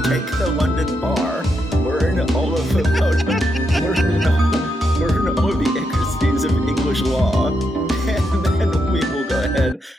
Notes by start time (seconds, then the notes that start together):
Already playing: B3 D4 E4 A4 E5 C6 D6
0.04 C3 C4 G6, snare, closed hi-hat
0.32 C2 E6, muted clean electric guitar stroke, open hi-hat
0.46 B1 D4, closed hi-hat
0.60 C2 B3 C4 D4 E4 A4 E6, kick, closed hi-hat
0.74 muted clean electric guitar stroke
0.88 B3, closed hi-hat
1.02 C2
1.16 C4, snare, closed hi-hat
1.44 B1, muted clean electric guitar stroke, kick, open hi-hat
1.58 E4
1.72 B3 D4 E4 G4, kick, closed hi-hat
1.87 muted clean electric guitar stroke
2.00 C2, kick, closed hi-hat
2.15 B3
2.28 D2, snare, closed hi-hat
2.43 A3
2.56 C2, muted clean electric guitar stroke, open hi-hat
2.70 G3, kick, closed hi-hat
2.84 D#2 A#3 D4 D#4 F4 G4 F5 A#5 D#6 G6, kick, closed hi-hat
3.12 muted clean electric guitar stroke, closed hi-hat
3.26 G2 D4
3.41 D2 A6, snare, closed hi-hat
3.55 C4
3.69 D#2, muted clean electric guitar stroke, kick, open hi-hat
3.83 D#4
3.96 G2 A#3 D4 F4 G4 G6, kick, closed hi-hat
4.25 D#2, muted clean electric guitar stroke, kick, closed hi-hat
4.39 A#3 D#6
4.52 D#3 C4, snare, closed hi-hat
4.81 D#2 D#6, muted clean electric guitar stroke, open hi-hat
4.95 F1 D4, closed hi-hat
5.08 G#1 G#3 A#3 C4 D#4 G4 G5 A#5 C6, kick, closed hi-hat
5.23 muted clean electric guitar stroke
5.37 G3 D6, kick, closed hi-hat
5.51 G#1, closed hi-hat
5.65 C4 C6, snare, closed hi-hat
5.93 G1 D#6, muted clean electric guitar stroke, kick, open hi-hat
6.07 D#4
6.20 A#3 C4 D4 D#4 G4, kick, closed hi-hat
6.35 muted clean electric guitar stroke
6.49 G#1, kick, closed hi-hat
6.63 C4
6.77 C2, snare, closed hi-hat
6.91 G#3
7.05 A#1, muted clean electric guitar stroke, open hi-hat
7.19 G3, kick
7.33 C2 B3 C4 D4 E4 G4 D5 G5 C6, kick, closed hi-hat
7.61 muted clean electric guitar stroke, closed hi-hat
7.75 E2 D4
7.89 C2 D6, snare, closed hi-hat
8.03 C4
8.17 D2, muted clean electric guitar stroke, kick, open hi-hat
8.31 E4
8.45 E2 B3 D4 E4 G4 E6, kick, closed hi-hat
8.73 C2, muted clean electric guitar stroke, kick, closed hi-hat
8.87 B3
9.01 C3 C4 A6, snare, closed hi-hat
9.29 C2 G6, muted clean electric guitar stroke, open hi-hat
9.43 B1 D4, closed hi-hat
9.57 C2 B3 C4 D4 E4 G4, kick, closed hi-hat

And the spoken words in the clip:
take the London bar, learn all of about learn all, learn all of the intricacies of English law, and then we will go ahead